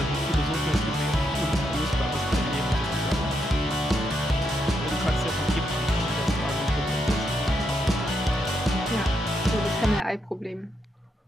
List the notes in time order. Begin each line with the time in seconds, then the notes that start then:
Already playing: C#2 A2 E3 A3 C#4 E4
0.14 A2 E3 A3 C#4 E4, open hi-hat
0.34 D2 D3 A3 D4 F#4, kick
0.54 D2 D3 A3 D4 F#4, open hi-hat
0.73 A2 D3 A3 D4 F#4, kick, snare
0.94 D2 D3 A3 D4 F#4, open hi-hat
1.13 C#2 C#3 E3 A3 C#4 E4, kick
1.33 C#2 C#3 E3 A3 C#4 E4, open hi-hat
1.53 C#2 C#3 E3 A3 C#4 E4, kick, snare
1.73 B1 B2 F#3 B3 D4 F#4, open hi-hat
1.84 snare
1.93 B1 B2 F#3 B3 D4 F#4, kick
2.12 F#1 B2 F#3 B3 D4 F#4, open hi-hat
2.32 B1 B2 F#3 B3 D4 F#4, kick, snare
2.53 B1 B2 F#3 B3 D4 F#4, open hi-hat
2.72 A1 A2 E3 A3 C#4 E4, kick
2.83 snare
2.92 A1 A2 E3 A3 C#4 E4, open hi-hat
3.12 C#2 A2 E3 A3 C#4 E4, kick, snare
3.31 A2 E3 A3 C#4 E4, open hi-hat
3.41 snare
3.51 D2 D3 A3 D4 F#4, kick
3.71 D2 D3 A3 D4 F#4, open hi-hat
3.90 A2 D3 A3 D4 F#4, kick, snare
4.10 D2 D3 A3 D4 F#4, open hi-hat
4.30 C#2 C#3 E3 A3 C#4 E4, kick
4.41 snare
4.49 C#2 C#3 E3 A3 C#4 E4, open hi-hat
4.68 A#1 C#3 E3 A3 C#4 E4, kick, snare
4.88 B1 B2 F#3 B3 D4 F#4, open hi-hat
4.98 snare
5.08 B1 B2 F#3 B3 D4 F#4, kick
5.28 F#1 B2 F#3 B3 D4 F#4, open hi-hat
5.48 B1 B2 F#3 B3 D4 F#4, kick, snare
5.68 B1 B2 F#3 B3 D4 F#4, open hi-hat
5.88 A1 A2 E3 A3 C#4 E4, kick, crash
5.99 snare
6.08 A1 A2 E3 A3 C#4 E4, open hi-hat
6.28 A1 A2 E3 A3 C#4 E4, kick, snare
6.49 A2 E3 A3 C#4 E4, open hi-hat
6.68 D2 D3 A3 D4 F#4, kick
6.87 D2 D3 A3 D4 F#4, open hi-hat
7.08 A2 D3 A3 D4 F#4, kick, snare
7.28 B1 D3 A3 D4 F#4, open hi-hat
7.48 C#2 C#3 E3 A3 C#4 E4, kick
7.59 snare
7.67 C#2 C#3 E3 A3 C#4 E4, open hi-hat
7.87 A#1 C#3 E3 A3 C#4 E4, kick, snare
8.07 B1 B2 F#3 B3 D4 F#4, open hi-hat
8.27 B1 B2 F#3 B3 D4 F#4, kick
8.47 F#1 B2 F#3 B3 D4 F#4, open hi-hat
8.66 B1 B2 F#3 B3 D4 F#4, kick, snare
8.86 B1 B2 F#3 B3 D4 F#4, open hi-hat
9.06 A1 A2 E3 A3 C#4 E4, kick
9.26 A1 A2 E3 A3 C#4 E4, open hi-hat
9.45 A1 A2 E3 A3 C#4 E4, kick, snare
9.65 A2 E3 A3 C#4 E4, open hi-hat
9.84 D2 D3 A3 D4 F#4, kick